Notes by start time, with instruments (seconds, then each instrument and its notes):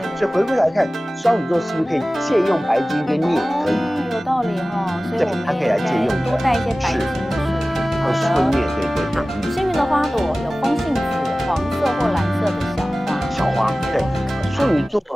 0.02 nylon-string guitar E3 C4 D4 G4, tenor saxophone C4, cavaquinho A4 C5 E5 G5
0.33 nylon-string guitar C4 D4 G4, cavaquinho A4 C5 E5 G5
0.47 cavaquinho A4 C5 E5 G5
0.64 nylon-string guitar E3
0.79 nylon-string guitar C4 D4 G4, cavaquinho C5 E5 G5
0.93 cavaquinho A4 C5 E5 G5
1.08 cavaquinho C5 E5 G5
1.24 nylon-string guitar F3 A3 E4 G4, cavaquinho F4 A4 C5 E5
1.53 nylon-string guitar A3 E4 G4, tenor saxophone A3, cavaquinho F4 A4 C5 E5
1.68 cavaquinho F4 A4 C5 E5
1.85 nylon-string guitar C3, tenor saxophone C4
2.00 nylon-string guitar A3 E4 G4, tenor saxophone E4, cavaquinho A4 C5 E5
2.14 tenor saxophone D4, cavaquinho F4 A4 C5 E5
2.28 nylon-string guitar C4 D4 A4
2.45 nylon-string guitar F#3, cavaquinho D4 C5 D5 F#5
2.60 nylon-string guitar C4 D4 A4, tenor saxophone C4
2.75 tenor saxophone C4, cavaquinho D4 C5 D5 F#5
2.89 nylon-string guitar C4 D4 A4, cavaquinho D4 C5 D5 F#5
3.06 nylon-string guitar F#3, tenor saxophone B3
3.22 tenor saxophone C4, cavaquinho C5 D5 F#5
3.35 nylon-string guitar C4 D4 A4, tenor saxophone C4, cavaquinho D4 C5 D5 F#5
3.50 cavaquinho C5 D5 F#5
3.66 nylon-string guitar G2 F3 B3 E4, tenor saxophone B3, cavaquinho D4 G4 B4 F5
3.96 nylon-string guitar F3 B3 E4, cavaquinho D4 G4 B4 F5
4.11 cavaquinho D4 G4 B4 F5
4.27 nylon-string guitar D3
4.42 nylon-string guitar F3 B3 E4, cavaquinho G4 B4 F5
4.57 cavaquinho D4 G4 B4 F5
4.72 nylon-string guitar F3 B3 E4
4.87 nylon-string guitar G2, cavaquinho D4 G4 B4 F5
5.04 nylon-string guitar F3 B3 E4
5.17 cavaquinho D4 G4 B4 F5
5.32 nylon-string guitar F3 B3 E4, cavaquinho D4 G4 B4 F5
5.49 nylon-string guitar D3, tenor saxophone B3
5.64 tenor saxophone A3, cavaquinho G4 B4 F5
5.78 nylon-string guitar F3 B3 E4, tenor saxophone B3, cavaquinho D4 G4 B4 F5
5.92 cavaquinho G4 B4 F5
6.09 upright bass C2, nylon-string guitar C3 G3 B3 E4, tenor saxophone C4, cavaquinho E4 B4 C5 G5, kick, ride
6.25 cross-stick
6.38 nylon-string guitar G3 B3 E4, cavaquinho E4 B4 C5 G5, ride
6.52 upright bass G2, cavaquinho E4 B4 C5 G5, kick, cross-stick, ride
6.70 upright bass C2, nylon-string guitar G2, kick, ride
6.86 nylon-string guitar G3 B3 E4, cavaquinho B4 C5 G5, cross-stick
7.00 cavaquinho E4 B4 C5 G5, cross-stick, ride
7.13 upright bass B1, nylon-string guitar G3 A3 E4, kick, ride
7.30 upright bass C#2, nylon-string guitar C#3, cavaquinho E4 A4 C#5 G5, tenor saxophone E4, kick, cross-stick, ride
7.38 tenor saxophone D4
7.46 nylon-string guitar G3 A3 E4, tenor saxophone E4
7.61 cavaquinho E4 A4 C#5 G5, cross-stick, ride
7.74 upright bass C#2, nylon-string guitar G3 A3 E4, cavaquinho E4 A4 C#5 G5, kick, ride
7.92 upright bass C#3, nylon-string guitar C#3, kick, cross-stick, ride
8.07 cavaquinho A4 C#5 G5
8.21 nylon-string guitar G3 A3 E4, cavaquinho E4 A4 C#5 G5, cross-stick, ride
8.35 upright bass E2, cavaquinho A4 C#5 G5, kick, cross-stick, ride
8.52 upright bass D2, nylon-string guitar D3 A3 C4 F4, cavaquinho D4 A4 C5 F5, tenor saxophone D4, kick, ride
8.68 cross-stick
8.82 cavaquinho D4 A4 C5 F5, ride
8.95 upright bass A1, nylon-string guitar A3 C4 F4, cavaquinho D4 A4 C5 F5, kick, cross-stick, ride
9.13 upright bass D2, nylon-string guitar A2, kick, ride
9.28 cavaquinho A4 C5 F5, cross-stick
9.42 nylon-string guitar A3 C4 F4, cavaquinho D4 A4 C5 F5, cross-stick, ride
9.56 upright bass A1, kick, ride
9.73 upright bass D2, nylon-string guitar D3 A3 C4 F4, tenor saxophone C4, cavaquinho A#4 D5 F5 A5, kick, cross-stick, ride
10.04 cavaquinho A#4 D5 F5 A5, cross-stick, ride
10.17 upright bass D2, nylon-string guitar A3 C4 F4, cavaquinho A#4 D5 F5 A5, kick, ride
10.34 nylon-string guitar D3, upright bass D3, tenor saxophone A#3, kick, cross-stick, ride
10.50 tenor saxophone A3, cavaquinho D5 F5 A5
10.64 nylon-string guitar A3 C4 F4, tenor saxophone A#3, cavaquinho A#4 D5 F5 A5, cross-stick, ride
10.77 upright bass E2, cavaquinho D5 F5 A5, kick, cross-stick, ride
10.95 upright bass F2, nylon-string guitar F3 A3 E4 G4, tenor saxophone C4, cavaquinho F4 A4 C5 E5, kick, ride
11.11 cross-stick
11.24 nylon-string guitar A3 E4 G4, cavaquinho F4 A4 C5 E5, ride
11.38 upright bass C2, cavaquinho F4 A4 C5 E5, kick, cross-stick, ride
11.56 upright bass F2, nylon-string guitar C3, tenor saxophone D4, kick, ride
11.71 nylon-string guitar A3 E4 G4, cavaquinho A4 C5 E5, cross-stick
11.85 cavaquinho F4 A4 C5 E5, cross-stick, ride
11.99 upright bass F#2, nylon-string guitar F3 B3 D4, kick, ride
12.16 upright bass G2, nylon-string guitar G2, cavaquinho D4 G4 B4 F5, tenor saxophone D4, kick, cross-stick, ride
12.33 nylon-string guitar F3 B3 D4
12.46 cavaquinho D4 G4 B4 F5, cross-stick, ride
12.59 upright bass G2, nylon-string guitar F3 B3 D4, cavaquinho D4 G4 B4 F5, kick, ride
12.77 nylon-string guitar D3, upright bass G3, tenor saxophone B3, kick, cross-stick, ride
12.93 cavaquinho G4 B4 F5
13.07 nylon-string guitar F3 B3 D4, tenor saxophone C4, cavaquinho D4 G4 B4 F5, cross-stick, ride
13.20 upright bass D2, cavaquinho G4 B4 F5, kick, cross-stick, ride
13.37 upright bass C2, nylon-string guitar C3 G3 A3 E4, cavaquinho E4 A4 C5 E5, kick, ride
13.54 cross-stick
13.67 nylon-string guitar G3 A3 E4, cavaquinho E4 A4 C5 E5, ride
13.81 upright bass G2, cavaquinho E4 A4 C5 E5, kick, cross-stick, ride
13.99 upright bass C2, nylon-string guitar G2, kick, ride
14.15 nylon-string guitar G3 A3 E4, cavaquinho A4 C5 E5, cross-stick
14.28 cavaquinho E4 A4 C5 E5, ride
14.42 upright bass G2, nylon-string guitar G3 A3 E4, kick, ride
14.60 upright bass C2, nylon-string guitar C3, cavaquinho E4 A4 C5 E5, kick, cross-stick, ride
14.77 nylon-string guitar G3 A3 E4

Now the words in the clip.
所以回过来看。双子座是不是可以借用白金跟镍？可以，哦，有道理哈，所以我们也应该多带一些白金的饰品。好的，婚镍，对对对。嗯，幸运的花朵有风信子、黄色或蓝色的小花，小花感觉都很可爱。处女座，